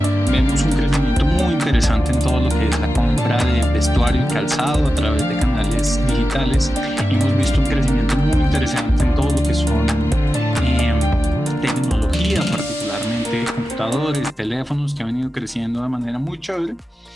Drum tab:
CC |------------------------------------------------------------------------------------------------|------------------------------------------------------------------------------------------------|------------------------------------------------------------------------------------------------|------------------------------------------------------------------------------------------------|
HH |x-----------x-----------x-----------x-----------x-----------x-----------x-----------x-----------|x-----------x---x---x---x-----------x-----------x-----------x-----------x-----------x-----------|x-----------x-----------x-----------x-----------x---x---x---x-----x-----x-----------x-----------|x-----------x---x---x---x-----------x-----------x-----------x-----------x-----------x-----------|
CP |------------------------------------------------x-----------------------------------x-----------|------------------------------------------------x-----------------------------------x-----------|------------------------------------------------x-----------------------------------------------|------------------------------------------------x-----------------------------------x-----------|
SD |------------------------------------------------------------------------------------------------|------------------------------------------------------------------------------------------------|------------------------------------------------------------------------------------------------|------------------------------------------------------------------------------------------------|
BD |------------------o-----------------------------------------o-----------------------------o-----|o-----------------------------------------------------------o-----------------------------------|------------------o-----------------------------------------o-----------------------------------|o-----------------------------------------------------------o-----------------------------------|

CC |------------------------------------------------------------------------------------------------|------------------------------------------------------------------------------------------------|------------------------------------------------------------------------------------------------|x-----------------------------------------------------------------------------------------------|
HH |x-----------x-----------x-----------x-----------x-----------x-----------x-----------x-----------|x-----------x---x---x---x-----------x-----------x-----------x-----------x-----------x-----------|x-----------x-----------x-----------x-----------x---x---x---x-----x-----x-----------x-----------|x-----------x-----------x-----------x-----------x-----------x-----------x-----------x-----------|
CP |------------------------------------------------x-----------------------------------x-----------|------------------------------------------------x-----------------------------------x-----------|------------------------------------------------x-----------------------------------------------|------------------------------------------------x-----------------------------------------x-----|
SD |------------------------------------------------------------------------------------------------|------------------------------------------------------------------------------------------------|------------------------------------------------------------------------o--o--o--o--o--o--o--o--|------------------------------------------------------------------------------------------------|
BD |------------------o-----------------------------------------o-----------------------------o-----|o-----------------------------------------------------------o-----------------------------------|------------------o-----------------------------------------o-----------------------------------|------------------------------------------------------------------------------------------------|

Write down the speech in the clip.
Vemos un crecimiento muy interesante en todo lo que es la compra de vestuario y calzado a través de canales digitales. Hemos visto un crecimiento muy interesante en todo lo que son eh, tecnología, particularmente computadores, teléfonos, que ha venido creciendo de manera muy chévere.